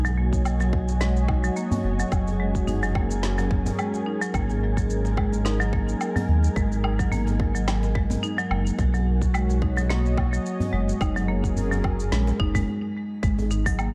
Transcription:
Already playing: B1 D#4 A#4 G#5
0.05 F#3, djembe tone, shaker
0.12 F#4 C#5
0.18 A#3
0.25 D#5
0.33 kick, shaker
0.45 low woodblock, shaker
0.60 F#3, djembe slap, shaker
0.73 kick
0.88 djembe slap, djembe tone, shaker
1.01 G#3, snare, shaker
1.16 shaker
1.28 D#4, kick, low woodblock
1.44 F#3, shaker
1.56 A#3, shaker
1.71 djembe bass, shaker
1.84 F#1, djembe slap
1.99 F#3, djembe tone, shaker
2.12 F#1 F#3, kick, low woodblock, shaker
2.27 G#4, djembe tone, shaker
2.39 G#3 C#4
2.55 kick, shaker
2.67 D#4, djembe bass, shaker
2.82 F#3, djembe slap, djembe tone, shaker
2.95 A#3 A#4, kick, low woodblock
3.10 djembe slap, shaker
3.23 snare, shaker
3.38 F#3, djembe slap, shaker
3.51 F#1, kick
3.66 djembe slap, djembe bass, shaker
3.79 G#3, low woodblock, shaker
3.94 djembe slap, shaker
4.06 D#4
4.21 F#3, shaker
4.34 G#1 G#3 A#3, kick, low woodblock, shaker
4.49 djembe tone, shaker
4.58 D#4
4.77 F#3, kick, shaker
4.90 shaker
5.05 djembe slap, shaker
5.17 G#3, kick, low woodblock
5.32 djembe slap, djembe tone, shaker
5.45 D#4, snare, shaker
5.60 F#3, shaker
5.73 A#3, kick
5.89 shaker
6.01 low woodblock, shaker
6.16 F#3, djembe bass, shaker
6.29 D#2, djembe slap
6.43 djembe tone, shaker
6.56 G#1 G#3, kick, shaker
6.72 djembe tone, shaker
6.84 D#4, low woodblock
6.99 F#3, kick, shaker
7.12 A#3, djembe bass, shaker
7.27 djembe slap, djembe tone, shaker
7.40 kick
7.55 F#3, djembe slap, shaker
7.68 snare, low woodblock, shaker
7.83 djembe slap, shaker
7.95 G#3, kick
8.10 djembe slap, djembe bass, shaker
8.23 D#4, shaker
8.38 F#3, djembe slap, shaker
8.51 F#1 A#3, low woodblock
8.67 shaker
8.79 B1, kick, shaker
8.94 F#3 F#4, djembe tone, shaker
9.22 kick, shaker
9.34 G#3 C#5, low woodblock, shaker
9.49 djembe slap, shaker
9.62 D#4 D#5, kick
9.77 F#3, djembe slap, djembe tone, shaker
9.90 A#3, snare, shaker
10.06 shaker
10.17 kick, low woodblock
10.33 F#3, shaker
10.46 shaker
10.60 djembe bass, shaker
10.73 F#1 G#3, djembe slap
10.88 djembe tone, shaker
11.01 F#1 F#3 D#4, kick, low woodblock, shaker
11.16 F#3 G#4, djembe tone, shaker
11.20 A#4
11.28 A#3 C#4
11.44 kick, shaker
11.57 djembe bass, shaker
11.72 F#3, djembe slap, djembe tone, shaker
11.84 kick, low woodblock
12.00 djembe slap, djembe tone, shaker
12.12 A#1 G#3, snare, shaker
12.27 djembe slap, shaker
12.40 F#1 D#4, kick
12.55 G#3, kick, djembe slap, djembe bass, shaker
13.23 G#1 G#3, kick, shaker
13.38 D#4, djembe tone, shaker
13.51 D#4, shaker
13.66 F#3, kick, open hi-hat, shaker
13.79 A#3 B5, low woodblock, shaker

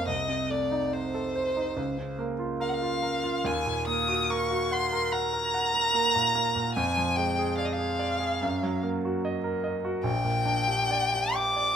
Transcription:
0.07 C2 D#5
0.28 C3
0.50 A3 D5
0.71 D#4
0.93 C5
1.14 A4
1.35 C5
1.57 D#4
1.77 C#2
1.98 C#3
2.19 A#3
2.39 F4
2.60 A#4 F5
2.69 F#5
2.74 F5
2.82 F4
3.02 A#4
3.24 F4
3.44 D#2 G#5
3.66 A#2
3.87 A#3 D#6
4.08 F#4
4.30 A#4 C#6
4.51 F#4
4.71 F#5 C6
4.92 A#4
5.12 F#5 A#5
5.33 A#4
5.54 F#5
5.74 A#4
5.94 A#3
6.15 A#2
6.35 A#3
6.56 A#2
6.75 F2 G#5
6.97 F3
7.16 G#3 G5
7.39 G#4
7.58 D5 F5
7.66 D#5
7.73 F5
7.78 G#4
7.99 D5
8.20 G#4
8.42 F#2
8.63 F#3
8.83 A#3
9.05 F#4
9.25 D#5
9.44 A#4
9.64 D#5
9.85 F#4
10.04 A#1 G5
10.24 A#2
10.46 D4
10.68 G4
10.91 D5
11.14 G4
11.35 G5 D6
11.56 D5

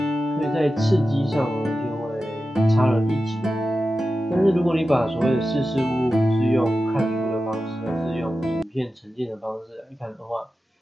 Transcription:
Already playing: D3 D4 A4
0.42 F#4
0.76 A2
1.32 A4
1.65 D4
2.21 A4
2.55 A2 E4
3.09 A4
3.44 A3 E4
3.99 C#4
4.32 E2
4.88 E4
5.21 A3
5.78 A4
6.11 A2 E4
6.66 A4
6.99 A3 E4
7.53 C#4
7.86 E2
8.43 E4

